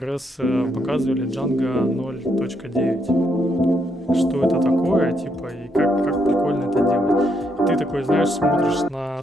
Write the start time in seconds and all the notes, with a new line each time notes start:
0.41 G3 A3 C4 E4
0.91 G3 A3 C4 E4
1.41 G3 A3 C4 E4
1.75 G3 A3 C4 E4
2.25 G3 A3 C4 E4
2.75 G3 A3 C4 E4
3.08 F3 A3 C4 E4
3.58 F3 A3 C4 E4
4.08 F3 A3 C4 E4
4.41 F3 A3 C4 E4
4.91 F3 A3 C4 E4
5.75 G3 B3 D4 F4
6.25 G3 B3 D4 F4
6.75 G3 B3 D4 F4
7.08 G3 B3 D4 F4
7.58 G3 B3 D4 F4
8.08 G3 B3 D4 F4
8.41 F3 A3 D4 F4